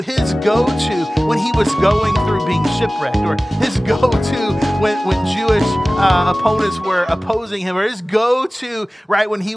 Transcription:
0.17 D#2 A#3 C#4 D#4 F#4, kick, closed hi-hat
0.30 closed hi-hat
0.42 G#5, closed hi-hat
0.55 D#2, snare, closed hi-hat
0.67 D#2, snare, clap
0.79 closed hi-hat
0.92 open hi-hat
1.04 closed hi-hat
1.17 D#3 A#5, kick, closed hi-hat
1.29 closed hi-hat
1.42 closed hi-hat
1.54 D#2, kick, snare, closed hi-hat
1.66 C#6, snare, clap
1.78 D#2, closed hi-hat
1.91 E1, kick, open hi-hat
2.03 F#1, snare, closed hi-hat
2.14 G#1 A#3 B3 D#4 F#4 B5, kick, closed hi-hat
2.28 closed hi-hat
2.40 closed hi-hat
2.52 G#1, closed hi-hat
2.65 A#1 G#5, snare, clap
2.89 open hi-hat
3.02 closed hi-hat
3.14 G#2, kick, closed hi-hat
3.26 closed hi-hat
3.39 kick, closed hi-hat
3.51 G#1, snare, closed hi-hat
3.63 snare, clap
3.75 B1, kick, closed hi-hat
3.87 F#1 A#3 B3 D#4 F#4, open hi-hat
4.00 E1, closed hi-hat
4.11 F#1 B3 C#4 E4 G#4, kick, closed hi-hat
4.25 closed hi-hat
4.37 G#5, closed hi-hat
4.49 F#1, closed hi-hat
4.61 F#1, snare, clap
4.74 closed hi-hat
4.87 open hi-hat
5.00 closed hi-hat
5.11 F#2 A#5, kick, closed hi-hat
5.24 G#5, closed hi-hat
5.37 closed hi-hat
5.48 G#1, kick, snare, closed hi-hat
5.56 A3 A#5
5.60 B1 C#4 D#4 F#4 B5, snare, clap
5.73 E1, closed hi-hat
5.85 F#1 C#6, kick, open hi-hat
5.97 E1, snare, closed hi-hat
6.08 F#1 A#3 C#4 E4 G#4, kick, closed hi-hat
6.14 B3
6.22 closed hi-hat
6.34 closed hi-hat
6.46 F#1, snare, closed hi-hat
6.59 E2, snare, clap
6.72 closed hi-hat
6.83 C#4 B4 E5, open hi-hat
6.96 closed hi-hat
7.08 F#2, kick, closed hi-hat
7.33 kick, closed hi-hat
7.45 G#2, closed hi-hat
7.57 snare, clap
7.70 G#1, high tom
7.82 F#1, mid tom
7.94 E1, floor tom

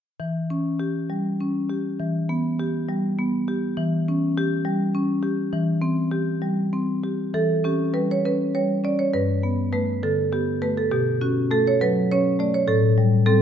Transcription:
0.20 E3
0.50 C#4
0.80 G4
1.10 G3
1.41 C#4
1.70 G4
1.99 E3
2.29 B3
2.59 G4
2.89 G3
3.19 B3
3.48 G4
3.77 E3
4.08 C#4
4.38 G4
4.65 G3
4.95 C#4
5.23 G4
5.53 E3
5.82 C4
6.11 G4
6.42 G3
6.73 C4
7.04 G4
7.34 E3 A4
7.64 C#4 G4
7.94 G3 B4
8.11 C#5
8.25 C#4 B4
8.55 G3 C#5
8.84 C#4 D5
8.99 C#5
9.14 G2 B4
9.43 B3
9.73 A3 B4
10.03 D3 A4
10.32 B3 G4
10.62 A3 B4
10.78 A4
10.91 B2 G4
11.21 C#4 F#4
11.51 A3 A4
11.67 C#5
11.81 F#3 B4
12.12 C#4 C#5
12.39 A3 D5
12.54 C#5
12.68 A2 A4
12.98 G3
13.26 G3 C4 A4

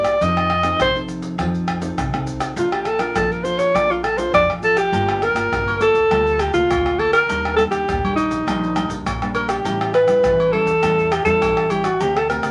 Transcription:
Already playing: G2 A#3 E4 G4 D5
0.04 pandeiro, tamborim, shaker, surdo
0.21 F2 F3 C4 D#4 A4 D#5, pandeiro, shaker, surdo
0.37 pandeiro, tamborim, shaker
0.50 pandeiro, tamborim
0.63 C4 D#4 A4, pandeiro, tamborim, shaker
0.80 C3 F3 C5, pandeiro, tamborim, shaker, surdo
0.95 C4 D#4 A4, pandeiro, shaker
1.08 pandeiro, shaker
1.22 pandeiro, shaker, surdo
1.38 F2 F3 C4 D#4 A4, pandeiro, tamborim, shaker, surdo
1.54 pandeiro, shaker, surdo
1.68 pandeiro, tamborim, shaker, surdo
1.81 C4 D#4 A4, pandeiro, shaker, surdo
1.98 C2 C3, pandeiro, tamborim, shaker, surdo
2.13 C2 C4 D#4 A4, pandeiro, tamborim, shaker
2.27 pandeiro, shaker
2.40 pandeiro, tamborim, shaker, surdo
2.56 A#1 A#3 D4 F4 A4, pandeiro, shaker, surdo
2.72 G4, pandeiro, tamborim, shaker
2.85 A4, pandeiro, tamborim, shaker
2.99 D4 F4 A4 A#4, pandeiro, tamborim, shaker
3.15 A#2 F3 A4, pandeiro, tamborim, shaker, surdo
3.32 A#4, pandeiro, shaker
3.43 D4 F4 A4 C5, pandeiro, shaker
3.58 C#5, pandeiro, shaker, surdo
3.75 A#1 A#3 D4 F4 A4 D5, pandeiro, tamborim, shaker, surdo
3.91 F4, pandeiro, shaker, surdo
4.03 A4, pandeiro, tamborim, shaker, surdo
4.17 D4 F4 A4 C5, pandeiro, shaker, surdo
4.33 F2 F3 D5, pandeiro, tamborim, shaker, surdo
4.49 A1, pandeiro, tamborim, shaker
4.62 D4 F4 A4, pandeiro, shaker
4.77 G4, pandeiro, tamborim, shaker, surdo
4.92 G1 G3 A#3 F4 A4, pandeiro, low agogo, shaker, surdo
5.09 pandeiro, tamborim, shaker
5.22 A#4, pandeiro, tamborim, shaker
5.34 G1 A#3 F4, pandeiro, tamborim, shaker
5.51 G1 D3, pandeiro, tamborim, shaker, surdo
5.68 pandeiro, high agogo, shaker
5.80 A#3 F4 A4, pandeiro, high agogo, shaker
5.94 D2, pandeiro, shaker, surdo
6.10 D2 G3 A#3 F4 A4, pandeiro, tamborim, low agogo, shaker, surdo
6.27 pandeiro, shaker, surdo
6.39 G4, pandeiro, tamborim, low agogo, shaker
6.53 D2 A#3 F4 A4, pandeiro, shaker, surdo
6.70 D2 D3, pandeiro, tamborim, high agogo, shaker, surdo
6.86 pandeiro, tamborim, shaker
6.98 A#3 F4 A4, pandeiro, high agogo
7.13 A#4, pandeiro, tamborim, shaker, surdo
7.29 D#2 D#3 G3 A#3 D4, pandeiro, low agogo, shaker, surdo
7.45 pandeiro, tamborim, shaker
7.56 G3 A#3 D4 A4, pandeiro, tamborim, shaker
7.71 D#2 G4, pandeiro, tamborim, shaker
7.88 D#2 A#2, pandeiro, tamborim, shaker, surdo
8.04 G3 A#3 D4, pandeiro, high agogo, shaker
8.16 D#4, pandeiro, high agogo, shaker
8.30 A#1, pandeiro, shaker, surdo
8.46 A#1 D#3 G3 A#3 D4, pandeiro, tamborim, low agogo, shaker, surdo
8.63 pandeiro, shaker, surdo
8.76 G3 A#3 D4, pandeiro, tamborim, low agogo, shaker, surdo
8.89 A#1, pandeiro, shaker, surdo
9.06 A#1 A#2, pandeiro, tamborim, high agogo, shaker, surdo
9.22 G3 A#3 D4, pandeiro, tamborim, shaker
9.35 A#4, pandeiro, high agogo, shaker
9.49 G4, pandeiro, tamborim, shaker, surdo
9.64 A1 A2 G3 C#4 E4, pandeiro, low agogo, shaker, surdo
9.81 pandeiro, tamborim, shaker
9.94 B4, pandeiro, tamborim, shaker
10.07 A1 G3 C#4 E4, pandeiro, tamborim, shaker
10.23 A1 E3, pandeiro, tamborim, shaker, surdo
10.40 pandeiro, high agogo, shaker
10.53 G3 C#4 E4 A4, pandeiro, high agogo
10.65 E2, pandeiro, shaker, surdo
10.82 E2 A2 G3 C#4 E4, pandeiro, tamborim, low agogo, shaker, surdo
10.99 pandeiro, shaker, surdo
11.12 G4, pandeiro, tamborim, low agogo, shaker
11.25 E2 G3 C#4 E4 A4, pandeiro, shaker, surdo
11.42 A1 E3, pandeiro, tamborim, high agogo, shaker, surdo
11.57 pandeiro, tamborim, shaker
11.70 G3 C#4 E4 G4, pandeiro, high agogo, shaker
11.84 F#4, pandeiro, tamborim, shaker, surdo
12.00 D2 D3 A3 C4 G4, pandeiro, low agogo, shaker, surdo
12.17 A4, pandeiro, tamborim, shaker
12.29 A3 C4 G4 A#4, pandeiro, tamborim, shaker
12.43 D2, pandeiro, tamborim, shaker

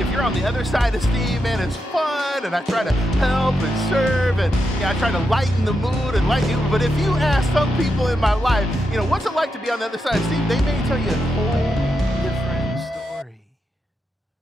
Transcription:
Already playing: B0 B1 F#2 B2
0.33 B0 B1 F#2, ride
0.81 kick, ride
1.03 A1 A2 E3, kick
1.26 B0 B1 F#2, ride
1.54 snare
1.73 ride
2.19 ride
2.66 snare, ride
2.90 A1 A2 E3, kick
3.12 F#1 F#2 C#3 F#3, kick, ride
3.59 A1 A2 E3 A3, ride
4.07 B0 B1 F#2, ride
4.52 B0 B1 F#2 B2, kick, crash
4.99 ride
5.23 B0 B1 F#2
5.47 ride
5.69 B0 B1 F#2
5.93 B0 B1 F#2, ride
6.16 D1 D2 A2 D3, kick
6.40 snare, ride
6.86 ride
7.32 B0 B1 F#2 B2, kick, ride
7.79 B0 B1 F#2, ride
8.26 kick, ride
8.49 A1 A2 E3, kick
8.73 B0 B1 F#2, ride
9.00 snare
9.20 ride
9.66 ride
10.12 A1 A2 E3 A3, snare, ride
10.59 B0 B1 F#2, kick, ride
10.82 D1 D2 A2
11.06 E1 E2 B2 E3, snare
11.52 D1 D2 A2 E5, mid tom
11.76 F#1 F#2 C#3, floor tom
11.99 B0 B1 F#2 B2, kick, crash
12.69 muted fingered electric bass stroke, muted distorted electric guitar stroke
12.93 open hi-hat

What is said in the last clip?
if you're on the other side of Steve, man, it's fun, and I try to help and serve, and you know, I try to lighten the mood and lighten the humor. But if you ask some people in my life, you know, what's it like to be on the other side of Steve, they may tell you a whole different story.